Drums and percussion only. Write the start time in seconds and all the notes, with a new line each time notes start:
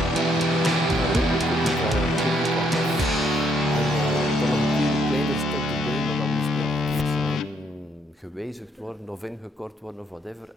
0.16 closed hi-hat
0.41 closed hi-hat
0.65 snare, closed hi-hat
0.90 kick, closed hi-hat
1.15 kick, closed hi-hat
1.41 closed hi-hat
1.66 snare, closed hi-hat
1.92 kick, closed hi-hat
2.18 closed hi-hat
2.45 closed hi-hat
2.72 snare, closed hi-hat
2.99 kick, crash